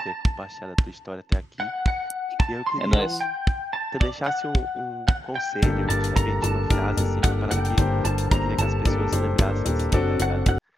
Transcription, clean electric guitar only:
0.00 1.02 A5 medium
1.60 1.87 F#5 medium
1.88 2.39 F#5 medium
2.40 2.66 A5 medium
2.67 2.94 C6 medium
2.93 3.21 F#5 medium
3.20 3.73 G5 medium
3.73 4.01 A5 medium
4.00 4.08 D5 medium
4.26 5.06 F#5 medium
5.08 5.15 F#5 medium
5.35 5.88 G5 medium
5.89 6.15 A5 medium
6.16 6.42 A#5 medium
6.43 7.23 A5 medium
7.23 7.31 F#5 medium
7.51 8.04 G5 medium
8.05 8.31 A5 medium
8.32 8.58 A#5 medium
8.59 9.62 A5 medium
10.22 10.29 F#5 medium
10.49 10.58 F#5 medium

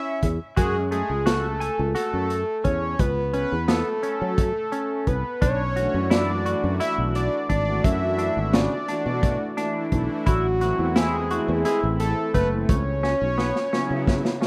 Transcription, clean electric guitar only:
0.00 0.27 C#4 medium
0.56 0.77 F#4 medium
0.91 1.11 A3 medium
1.26 1.46 F#4 medium
1.60 1.81 G#5 medium
1.95 2.35 F#4 medium
2.64 3.04 C#4 medium
3.33 3.54 C#4 medium
3.68 3.88 B3 medium
4.03 4.43 C#4 medium
4.72 5.12 C#4 medium
5.42 5.62 D4 medium
5.76 5.96 F#4 medium
6.10 6.31 E4 medium
6.46 6.66 F#4 medium
6.80 7.20 E4 medium
7.49 7.89 D4 medium
8.19 8.39 D4 medium
8.53 8.73 C#3 medium
8.88 9.28 D4 medium
9.57 9.97 D4 medium
10.26 10.46 E4 medium
10.61 10.81 F#4 medium
10.96 11.16 E4 medium
11.31 11.51 F#4 medium
11.65 12.05 E4 medium
12.34 12.74 A3 medium
13.03 13.23 C#4 medium
13.38 13.58 B3 medium
13.73 14.13 C#4 medium
14.41 14.47 C#4 medium

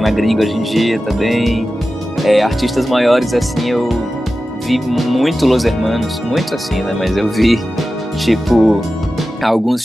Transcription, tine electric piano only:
0.04 0.99 G#3 medium
0.04 0.99 C#4 medium
0.04 0.99 D#4 medium
0.04 0.99 E4 medium
0.04 0.99 A#4 loud
1.09 2.03 G#3 medium
1.09 2.04 C#4 medium
1.09 2.04 D#4 medium
1.09 2.04 E4 medium
1.09 1.18 A4 medium
1.17 2.08 A#4 loud
2.16 2.51 G#3 medium
2.16 2.50 C#4 medium
2.16 2.50 D#4 medium
2.16 2.52 E4 medium
2.16 2.52 C#5 medium
2.51 3.75 B3 medium
2.51 3.75 C#4 medium
2.51 3.75 D#4 medium
2.51 3.75 F#4 medium
2.51 3.75 B4 loud
3.90 4.84 B3 medium
3.90 4.84 C#4 medium
3.90 4.85 D#4 medium
3.90 4.85 F#4 medium
3.90 4.85 B4 medium
4.95 5.58 B3 medium
4.95 5.58 C#4 medium
4.95 5.58 D#4 medium
4.95 5.59 F#4 medium
4.95 5.59 A#4 medium
5.66 6.60 G#3 medium
5.66 6.60 B3 medium
5.66 6.60 D#4 medium
5.66 6.60 F#4 medium
5.66 6.60 A#4 loud
6.71 7.65 G#3 loud
6.71 7.65 B3 medium
6.71 7.65 D#4 medium
6.71 7.65 F#4 medium
6.71 7.65 A#4 loud
7.76 8.39 G#3 medium
7.76 8.39 B3 medium
7.76 8.39 D#4 medium
7.76 8.39 F#4 medium
7.76 7.85 G#4 medium
7.84 8.43 A#4 medium
8.46 9.40 G#3 medium
8.46 9.40 C#4 medium
8.46 9.40 D#4 medium
8.46 9.41 E4 medium
8.46 9.41 B4 loud

